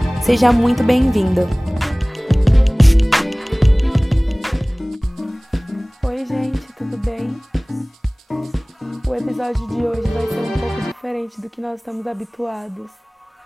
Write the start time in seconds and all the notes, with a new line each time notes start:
Already playing: D#4 G4 C5 A5
0.01 F1 F3 A3 D#4 G4 G5, kick, snare, shaker
0.16 muted clean electric guitar stroke, shaker
0.26 F2 F3 G3 A3 D#4 G4, snare, shaker
0.41 F2 F3 A3 D#4 A4, snare, shaker
0.51 F1 A3 D#4, kick, high tom, shaker
0.65 F3 A3 D#4 G4, shaker
0.76 F2 F3 G3 A3 D#4 G4, high tom, shaker
0.89 muted clean electric guitar stroke, mid tom, shaker
1.00 F2 F3 A3 D#4 G4, kick, mid tom, shaker
1.14 G3 A3 D#4, muted clean electric guitar stroke, shaker
1.25 F2 A3 D#4, muted clean electric guitar stroke, mid tom, shaker
1.38 F3 A3 D#4 A4, mid tom, shaker
1.49 F1 F3 A3 D#4 G4, kick, mid tom, shaker
1.64 F2 G3 A3 D#4, muted clean electric guitar stroke, shaker
1.74 F1 D#4, muted clean electric guitar stroke, floor tom, shaker
1.78 A3
1.89 F2 F3 A3 D#4 G4, floor tom, shaker
2.02 D#3, kick, closed hi-hat, shaker
2.16 closed hi-hat, shaker
2.27 F3 G3 D4, open hi-hat
2.41 G3 D4, closed hi-hat, shaker
2.52 kick, snare, shaker
2.66 D#3, snare, closed hi-hat, shaker
2.77 F3 G3 D4, open hi-hat
2.91 closed hi-hat, shaker
3.02 D#3, kick, closed hi-hat, shaker
3.16 F3 G3 D4, closed hi-hat, shaker
3.27 G3 D4, open hi-hat
3.41 closed hi-hat, shaker
3.52 kick, snare, shaker
3.66 F3 G3 D4, closed hi-hat, shaker
3.78 open hi-hat
3.91 F3, closed hi-hat, shaker
4.02 F3, kick, closed hi-hat, shaker
4.16 closed hi-hat, shaker
4.28 G3 A3 D#4, open hi-hat
4.41 A3 D#4, closed hi-hat, shaker
4.53 A3 D#4, kick, snare, shaker
4.67 F3, snare, closed hi-hat, shaker
4.78 G3 A3 D#4, open hi-hat
4.91 closed hi-hat, shaker
5.03 F3, kick, closed hi-hat, shaker
5.17 G3 A3 D#4, closed hi-hat, shaker
5.28 A3 D#4, open hi-hat
5.42 closed hi-hat, shaker
5.53 F3, kick, snare, shaker
5.67 G3 A3 D#4, closed hi-hat, shaker
5.78 A3 D#4, open hi-hat
5.92 closed hi-hat, shaker
6.03 kick, closed hi-hat, shaker
6.17 closed hi-hat, shaker
6.28 A#2 A3 C4 D4, open hi-hat
6.43 C4 D4, closed hi-hat, shaker
6.54 C4 D4, kick, snare, shaker
6.67 closed hi-hat, shaker
6.78 A#2 A3 C4 D4, open hi-hat
6.91 closed hi-hat, shaker
7.03 kick, closed hi-hat, shaker
7.18 A#2 A3 C4 D4, closed hi-hat, shaker
7.29 C4 D4, open hi-hat
7.43 closed hi-hat, shaker
7.54 kick, snare, shaker
7.68 A#2 A3 C4 D4, closed hi-hat, shaker
7.80 open hi-hat
7.93 closed hi-hat, shaker
8.04 kick, closed hi-hat, shaker
8.18 closed hi-hat, shaker
8.29 C3 A#3 D4 D#4, open hi-hat
8.43 D4 D#4, closed hi-hat, shaker
8.54 D4 D#4, kick, snare, shaker
8.68 snare, closed hi-hat, shaker
8.78 C3 A#3 D4 D#4, open hi-hat
8.93 closed hi-hat, shaker
9.04 kick, closed hi-hat, shaker
9.18 C3 A#3 D4 D#4, closed hi-hat, shaker
9.29 D4 D#4, open hi-hat
9.43 closed hi-hat, shaker
9.55 kick, high tom, shaker
9.69 C3 A#3 D4 D#4, mid tom, shaker
9.80 D4 D#4 A#4, mid tom
9.94 floor tom, shaker
10.05 D#2 D#3 G3 A#3 D4 F4 G4 A4 D5 G5, kick, crash, shaker
10.19 muted clean electric guitar stroke, closed hi-hat, shaker
10.30 D#3 G3 A#3 D4 F4 G4, open hi-hat, shaker
10.38 A4
10.44 G3 A#3 D4 F4 G4, closed hi-hat, shaker
10.55 D#2 D4 F4, kick, snare, shaker
10.69 D#3 G3 A#3 D4 G4, snare, closed hi-hat, shaker
10.80 D#3 G3 A#3 D4 F4 A4, open hi-hat, shaker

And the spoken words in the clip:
Seja muito bem-vindo. Oi, gente, tudo bem? O episódio de hoje vai ser um pouco diferente do que nós estamos habituados,